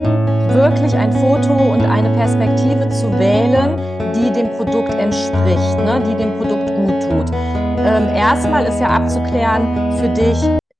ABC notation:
X:1
M:4/4
L:1/16
Q:1/4=68
K:E
V:1 name="Steel-string acoustic guitar"
A,, C B, C B, C B, C A,, C B, C B, C B, C | F,, C A, C A, C A, C F,, C A, C A, C A, C | E,, B, G, B, G, B, G, B, E,, B, G, B, G, B, E,, D |]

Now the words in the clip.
wirklich ein Foto und eine Perspektive zu wählen, die dem Produkt entspricht, ne, die dem Produkt gut tut. Ähm, erstmal ist ja abzuklären für dich,